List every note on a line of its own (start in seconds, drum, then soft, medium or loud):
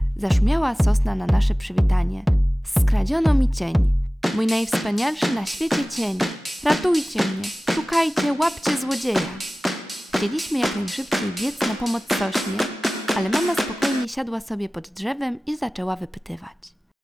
0.31 kick loud
0.80 kick loud
1.29 kick loud
1.78 kick medium
2.27 kick loud
2.76 kick loud
3.26 kick loud
3.75 kick medium
4.24 kick loud
4.24 snare soft
4.49 open hi-hat loud
4.73 kick loud
4.73 snare soft
4.98 open hi-hat medium
5.22 kick loud
5.22 snare medium
5.47 open hi-hat loud
5.72 kick loud
5.72 snare medium
5.96 open hi-hat medium
6.21 kick loud
6.21 snare medium
6.45 open hi-hat loud
6.70 kick loud
6.70 snare medium
6.95 open hi-hat loud
7.19 kick loud
7.19 snare medium
7.44 open hi-hat loud
7.68 kick loud
7.68 snare medium
7.93 open hi-hat medium
8.17 kick loud
8.17 snare medium
8.42 open hi-hat loud
8.67 kick loud
8.67 snare medium
8.91 open hi-hat loud
9.16 kick loud
9.16 snare medium
9.40 open hi-hat loud
9.65 kick loud
9.65 snare medium
9.90 open hi-hat medium
10.14 kick loud
10.14 snare medium
10.39 open hi-hat loud
10.63 kick loud
10.63 snare medium
10.88 open hi-hat medium
11.12 kick loud
11.12 snare medium
11.37 open hi-hat loud
11.62 kick loud
11.62 snare medium
11.86 open hi-hat medium
12.11 kick loud
12.11 snare medium
12.35 snare medium
12.35 open hi-hat loud
12.60 kick loud
12.60 snare medium
12.85 snare medium
12.85 open hi-hat medium
13.09 kick loud
13.09 snare medium
13.34 snare medium
13.34 open hi-hat loud
13.58 kick loud
13.58 snare medium
13.83 snare medium
13.83 open hi-hat medium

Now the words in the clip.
Zaszumiała sosna na nasze przywitanie. Skradziono mi cień. Mój najwspanialszy na świecie cień. Ratujcie mnie, szukajcie, łapcie złodzieja. Chcieliśmy jak najszybciej biec na pomoc sośnie, ale mama spokojnie siadła sobie pod drzewem i zaczęła wypytywać.